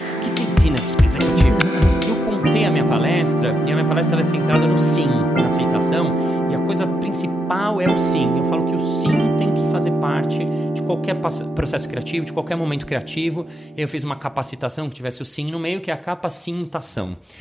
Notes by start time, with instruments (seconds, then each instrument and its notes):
Already playing: synth keys F3 C4 E4 G4 A4, ambient pad F3 A3 C4 E4 G4, downlifter
0.37 closed hi-hat
0.57 kick
0.77 closed hi-hat
0.99 kick
1.19 synth keys F3 C4 E4 G4 B4, closed hi-hat
1.40 kick
1.60 finger snap, closed hi-hat
1.82 kick
2.02 closed hi-hat
2.43 synth keys D#3 A#3 D4 F4 G4, ambient pad D#3 A#3 D4 G4
4.52 synth keys D#3 A#3 D4 F4 A#4
5.36 synth keys F3 C4 E4 G4 A4
7.86 synth keys F3 C4 E4 G4 A4
9.06 synth keys D#3 A#3
9.13 synth keys D4 F4
9.20 synth keys G4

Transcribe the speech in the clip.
O que você ensina para os executivos? Eu contei a minha palestra, e a minha palestra é centrada no sim, na aceitação, e a coisa principal é o sim. Eu falo que o sim tem que fazer parte de qualquer processo criativo, de qualquer momento criativo. Eu fiz uma capacitação que tivesse o sim no meio, que é a capacitação.